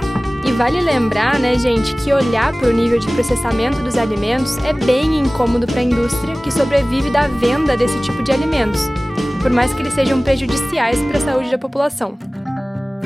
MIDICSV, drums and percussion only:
0, 0, Header, 1, 2, 480
1, 0, Start_track
1, 0, Tempo, 436047
1, 25, Time_signature, 4, 2, 24, 8
1, 12676, End_track
2, 0, Start_track
2, 0, Title_t, "Drums"
2, 23, Note_on_c, 9, 42, 83
2, 24, Note_on_c, 9, 36, 97
2, 35, Note_on_c, 9, 54, 94
2, 133, Note_off_c, 9, 42, 0
2, 134, Note_off_c, 9, 36, 0
2, 145, Note_off_c, 9, 54, 0
2, 261, Note_on_c, 9, 36, 76
2, 275, Note_on_c, 9, 54, 49
2, 276, Note_on_c, 9, 42, 65
2, 371, Note_off_c, 9, 36, 0
2, 385, Note_off_c, 9, 54, 0
2, 386, Note_off_c, 9, 42, 0
2, 508, Note_on_c, 9, 38, 105
2, 509, Note_on_c, 9, 42, 93
2, 511, Note_on_c, 9, 54, 81
2, 618, Note_off_c, 9, 38, 0
2, 619, Note_off_c, 9, 42, 0
2, 621, Note_off_c, 9, 54, 0
2, 747, Note_on_c, 9, 42, 74
2, 750, Note_on_c, 9, 36, 79
2, 750, Note_on_c, 9, 54, 57
2, 857, Note_off_c, 9, 42, 0
2, 860, Note_off_c, 9, 36, 0
2, 860, Note_off_c, 9, 54, 0
2, 875, Note_on_c, 9, 38, 28
2, 878, Note_on_c, 9, 42, 56
2, 985, Note_off_c, 9, 38, 0
2, 988, Note_off_c, 9, 42, 0
2, 994, Note_on_c, 9, 42, 75
2, 1000, Note_on_c, 9, 54, 105
2, 1104, Note_off_c, 9, 42, 0
2, 1110, Note_off_c, 9, 54, 0
2, 1231, Note_on_c, 9, 54, 48
2, 1233, Note_on_c, 9, 42, 70
2, 1341, Note_off_c, 9, 54, 0
2, 1343, Note_off_c, 9, 42, 0
2, 1464, Note_on_c, 9, 42, 83
2, 1466, Note_on_c, 9, 54, 79
2, 1469, Note_on_c, 9, 38, 96
2, 1574, Note_off_c, 9, 42, 0
2, 1577, Note_off_c, 9, 54, 0
2, 1580, Note_off_c, 9, 38, 0
2, 1695, Note_on_c, 9, 42, 85
2, 1700, Note_on_c, 9, 36, 99
2, 1709, Note_on_c, 9, 54, 43
2, 1805, Note_off_c, 9, 42, 0
2, 1810, Note_off_c, 9, 36, 0
2, 1819, Note_off_c, 9, 54, 0
2, 1941, Note_on_c, 9, 36, 102
2, 1941, Note_on_c, 9, 42, 87
2, 1951, Note_on_c, 9, 54, 92
2, 2051, Note_off_c, 9, 36, 0
2, 2051, Note_off_c, 9, 42, 0
2, 2061, Note_off_c, 9, 54, 0
2, 2179, Note_on_c, 9, 36, 81
2, 2188, Note_on_c, 9, 54, 51
2, 2192, Note_on_c, 9, 42, 62
2, 2289, Note_off_c, 9, 36, 0
2, 2298, Note_off_c, 9, 54, 0
2, 2302, Note_off_c, 9, 42, 0
2, 2423, Note_on_c, 9, 54, 83
2, 2427, Note_on_c, 9, 38, 105
2, 2429, Note_on_c, 9, 42, 91
2, 2533, Note_off_c, 9, 54, 0
2, 2537, Note_off_c, 9, 38, 0
2, 2539, Note_off_c, 9, 42, 0
2, 2541, Note_on_c, 9, 38, 35
2, 2651, Note_off_c, 9, 38, 0
2, 2660, Note_on_c, 9, 42, 76
2, 2663, Note_on_c, 9, 54, 58
2, 2666, Note_on_c, 9, 36, 75
2, 2770, Note_off_c, 9, 42, 0
2, 2773, Note_off_c, 9, 54, 0
2, 2776, Note_off_c, 9, 36, 0
2, 2786, Note_on_c, 9, 42, 56
2, 2896, Note_off_c, 9, 42, 0
2, 2898, Note_on_c, 9, 36, 85
2, 2899, Note_on_c, 9, 54, 107
2, 2904, Note_on_c, 9, 42, 77
2, 3008, Note_off_c, 9, 36, 0
2, 3009, Note_off_c, 9, 54, 0
2, 3014, Note_off_c, 9, 42, 0
2, 3019, Note_on_c, 9, 42, 52
2, 3129, Note_off_c, 9, 42, 0
2, 3149, Note_on_c, 9, 42, 71
2, 3150, Note_on_c, 9, 54, 49
2, 3259, Note_off_c, 9, 42, 0
2, 3260, Note_off_c, 9, 54, 0
2, 3382, Note_on_c, 9, 42, 85
2, 3386, Note_on_c, 9, 54, 78
2, 3388, Note_on_c, 9, 38, 91
2, 3492, Note_off_c, 9, 42, 0
2, 3496, Note_off_c, 9, 54, 0
2, 3498, Note_off_c, 9, 38, 0
2, 3617, Note_on_c, 9, 42, 88
2, 3621, Note_on_c, 9, 36, 97
2, 3630, Note_on_c, 9, 54, 43
2, 3727, Note_off_c, 9, 42, 0
2, 3731, Note_off_c, 9, 36, 0
2, 3741, Note_off_c, 9, 54, 0
2, 3863, Note_on_c, 9, 36, 107
2, 3866, Note_on_c, 9, 42, 83
2, 3872, Note_on_c, 9, 54, 91
2, 3973, Note_off_c, 9, 36, 0
2, 3976, Note_off_c, 9, 42, 0
2, 3982, Note_off_c, 9, 54, 0
2, 4097, Note_on_c, 9, 36, 82
2, 4104, Note_on_c, 9, 42, 66
2, 4111, Note_on_c, 9, 54, 50
2, 4207, Note_off_c, 9, 36, 0
2, 4214, Note_off_c, 9, 42, 0
2, 4221, Note_off_c, 9, 54, 0
2, 4337, Note_on_c, 9, 38, 102
2, 4339, Note_on_c, 9, 42, 95
2, 4351, Note_on_c, 9, 54, 87
2, 4447, Note_off_c, 9, 38, 0
2, 4449, Note_off_c, 9, 42, 0
2, 4461, Note_off_c, 9, 54, 0
2, 4578, Note_on_c, 9, 42, 70
2, 4588, Note_on_c, 9, 36, 77
2, 4592, Note_on_c, 9, 54, 58
2, 4689, Note_off_c, 9, 42, 0
2, 4698, Note_off_c, 9, 36, 0
2, 4702, Note_off_c, 9, 54, 0
2, 4822, Note_on_c, 9, 42, 75
2, 4829, Note_on_c, 9, 54, 104
2, 4932, Note_off_c, 9, 42, 0
2, 4939, Note_off_c, 9, 54, 0
2, 5058, Note_on_c, 9, 36, 97
2, 5060, Note_on_c, 9, 42, 75
2, 5079, Note_on_c, 9, 54, 52
2, 5168, Note_off_c, 9, 36, 0
2, 5170, Note_off_c, 9, 42, 0
2, 5189, Note_off_c, 9, 54, 0
2, 5291, Note_on_c, 9, 42, 91
2, 5297, Note_on_c, 9, 38, 100
2, 5310, Note_on_c, 9, 54, 82
2, 5402, Note_off_c, 9, 42, 0
2, 5407, Note_off_c, 9, 38, 0
2, 5421, Note_off_c, 9, 54, 0
2, 5524, Note_on_c, 9, 42, 85
2, 5538, Note_on_c, 9, 36, 101
2, 5553, Note_on_c, 9, 54, 45
2, 5634, Note_off_c, 9, 42, 0
2, 5648, Note_off_c, 9, 36, 0
2, 5663, Note_off_c, 9, 54, 0
2, 5772, Note_on_c, 9, 42, 90
2, 5779, Note_on_c, 9, 36, 103
2, 5797, Note_on_c, 9, 54, 97
2, 5882, Note_off_c, 9, 42, 0
2, 5889, Note_off_c, 9, 36, 0
2, 5907, Note_off_c, 9, 54, 0
2, 6015, Note_on_c, 9, 36, 77
2, 6015, Note_on_c, 9, 42, 66
2, 6037, Note_on_c, 9, 54, 50
2, 6125, Note_off_c, 9, 36, 0
2, 6125, Note_off_c, 9, 42, 0
2, 6147, Note_off_c, 9, 54, 0
2, 6256, Note_on_c, 9, 38, 101
2, 6258, Note_on_c, 9, 42, 92
2, 6265, Note_on_c, 9, 54, 87
2, 6366, Note_off_c, 9, 38, 0
2, 6368, Note_off_c, 9, 42, 0
2, 6375, Note_off_c, 9, 54, 0
2, 6385, Note_on_c, 9, 38, 34
2, 6495, Note_off_c, 9, 38, 0
2, 6499, Note_on_c, 9, 42, 71
2, 6508, Note_on_c, 9, 36, 80
2, 6513, Note_on_c, 9, 54, 54
2, 6609, Note_off_c, 9, 42, 0
2, 6618, Note_off_c, 9, 36, 0
2, 6623, Note_off_c, 9, 54, 0
2, 6626, Note_on_c, 9, 38, 29
2, 6736, Note_off_c, 9, 38, 0
2, 6741, Note_on_c, 9, 36, 89
2, 6749, Note_on_c, 9, 42, 78
2, 6758, Note_on_c, 9, 54, 107
2, 6851, Note_off_c, 9, 36, 0
2, 6859, Note_off_c, 9, 42, 0
2, 6868, Note_off_c, 9, 54, 0
2, 6986, Note_on_c, 9, 42, 76
2, 6987, Note_on_c, 9, 54, 49
2, 7096, Note_off_c, 9, 42, 0
2, 7097, Note_off_c, 9, 54, 0
2, 7215, Note_on_c, 9, 42, 86
2, 7221, Note_on_c, 9, 38, 95
2, 7239, Note_on_c, 9, 54, 84
2, 7325, Note_off_c, 9, 42, 0
2, 7331, Note_off_c, 9, 38, 0
2, 7349, Note_off_c, 9, 54, 0
2, 7451, Note_on_c, 9, 42, 85
2, 7461, Note_on_c, 9, 36, 94
2, 7467, Note_on_c, 9, 54, 44
2, 7561, Note_off_c, 9, 42, 0
2, 7571, Note_off_c, 9, 36, 0
2, 7577, Note_off_c, 9, 54, 0
2, 7699, Note_on_c, 9, 42, 82
2, 7704, Note_on_c, 9, 36, 103
2, 7720, Note_on_c, 9, 54, 89
2, 7809, Note_off_c, 9, 42, 0
2, 7814, Note_off_c, 9, 36, 0
2, 7830, Note_off_c, 9, 54, 0
2, 7940, Note_on_c, 9, 36, 82
2, 7947, Note_on_c, 9, 42, 66
2, 7953, Note_on_c, 9, 54, 50
2, 8050, Note_off_c, 9, 36, 0
2, 8057, Note_off_c, 9, 42, 0
2, 8063, Note_off_c, 9, 54, 0
2, 8183, Note_on_c, 9, 38, 104
2, 8185, Note_on_c, 9, 42, 93
2, 8185, Note_on_c, 9, 54, 88
2, 8293, Note_off_c, 9, 38, 0
2, 8295, Note_off_c, 9, 42, 0
2, 8296, Note_off_c, 9, 54, 0
2, 8428, Note_on_c, 9, 54, 59
2, 8431, Note_on_c, 9, 42, 71
2, 8434, Note_on_c, 9, 36, 80
2, 8538, Note_off_c, 9, 54, 0
2, 8541, Note_off_c, 9, 42, 0
2, 8544, Note_off_c, 9, 36, 0
2, 8558, Note_on_c, 9, 42, 59
2, 8668, Note_off_c, 9, 42, 0
2, 8670, Note_on_c, 9, 42, 85
2, 8672, Note_on_c, 9, 54, 113
2, 8781, Note_off_c, 9, 42, 0
2, 8782, Note_off_c, 9, 54, 0
2, 8786, Note_on_c, 9, 42, 53
2, 8896, Note_off_c, 9, 42, 0
2, 8907, Note_on_c, 9, 54, 50
2, 8918, Note_on_c, 9, 42, 72
2, 9017, Note_off_c, 9, 54, 0
2, 9028, Note_off_c, 9, 42, 0
2, 9145, Note_on_c, 9, 42, 90
2, 9151, Note_on_c, 9, 38, 101
2, 9155, Note_on_c, 9, 54, 83
2, 9255, Note_off_c, 9, 42, 0
2, 9261, Note_off_c, 9, 38, 0
2, 9265, Note_off_c, 9, 54, 0
2, 9376, Note_on_c, 9, 42, 92
2, 9384, Note_on_c, 9, 36, 98
2, 9398, Note_on_c, 9, 54, 45
2, 9487, Note_off_c, 9, 42, 0
2, 9494, Note_off_c, 9, 36, 0
2, 9508, Note_off_c, 9, 54, 0
2, 9619, Note_on_c, 9, 42, 90
2, 9625, Note_on_c, 9, 36, 107
2, 9643, Note_on_c, 9, 54, 93
2, 9729, Note_off_c, 9, 42, 0
2, 9735, Note_off_c, 9, 36, 0
2, 9753, Note_off_c, 9, 54, 0
2, 9862, Note_on_c, 9, 36, 84
2, 9870, Note_on_c, 9, 42, 68
2, 9872, Note_on_c, 9, 54, 53
2, 9972, Note_off_c, 9, 36, 0
2, 9980, Note_off_c, 9, 42, 0
2, 9982, Note_off_c, 9, 54, 0
2, 10100, Note_on_c, 9, 38, 106
2, 10101, Note_on_c, 9, 42, 90
2, 10109, Note_on_c, 9, 54, 92
2, 10210, Note_off_c, 9, 38, 0
2, 10211, Note_off_c, 9, 42, 0
2, 10219, Note_off_c, 9, 54, 0
2, 10229, Note_on_c, 9, 38, 33
2, 10339, Note_off_c, 9, 38, 0
2, 10345, Note_on_c, 9, 42, 77
2, 10352, Note_on_c, 9, 54, 59
2, 10353, Note_on_c, 9, 36, 85
2, 10455, Note_off_c, 9, 42, 0
2, 10462, Note_off_c, 9, 54, 0
2, 10463, Note_off_c, 9, 36, 0
2, 10468, Note_on_c, 9, 38, 29
2, 10578, Note_off_c, 9, 38, 0
2, 10585, Note_on_c, 9, 36, 89
2, 10591, Note_on_c, 9, 42, 84
2, 10592, Note_on_c, 9, 54, 105
2, 10695, Note_off_c, 9, 36, 0
2, 10701, Note_off_c, 9, 42, 0
2, 10701, Note_on_c, 9, 42, 55
2, 10702, Note_off_c, 9, 54, 0
2, 10811, Note_off_c, 9, 42, 0
2, 10833, Note_on_c, 9, 54, 49
2, 10837, Note_on_c, 9, 42, 77
2, 10943, Note_off_c, 9, 54, 0
2, 10947, Note_off_c, 9, 42, 0
2, 11072, Note_on_c, 9, 42, 87
2, 11076, Note_on_c, 9, 54, 85
2, 11078, Note_on_c, 9, 38, 96
2, 11182, Note_off_c, 9, 42, 0
2, 11186, Note_off_c, 9, 54, 0
2, 11188, Note_off_c, 9, 38, 0
2, 11303, Note_on_c, 9, 46, 64
2, 11307, Note_on_c, 9, 36, 100
2, 11311, Note_on_c, 9, 54, 48
2, 11413, Note_off_c, 9, 46, 0
2, 11417, Note_off_c, 9, 36, 0
2, 11421, Note_off_c, 9, 54, 0
2, 11545, Note_on_c, 9, 49, 77
2, 11548, Note_on_c, 9, 36, 107
2, 11548, Note_on_c, 9, 38, 103
2, 11655, Note_off_c, 9, 49, 0
2, 11658, Note_off_c, 9, 36, 0
2, 11658, Note_off_c, 9, 38, 0
2, 12028, Note_on_c, 9, 36, 110
2, 12031, Note_on_c, 9, 38, 96
2, 12138, Note_off_c, 9, 36, 0
2, 12141, Note_off_c, 9, 38, 0
2, 12266, Note_on_c, 9, 36, 99
2, 12268, Note_on_c, 9, 38, 100
2, 12376, Note_off_c, 9, 36, 0
2, 12378, Note_off_c, 9, 38, 0
2, 12676, End_track
0, 0, End_of_file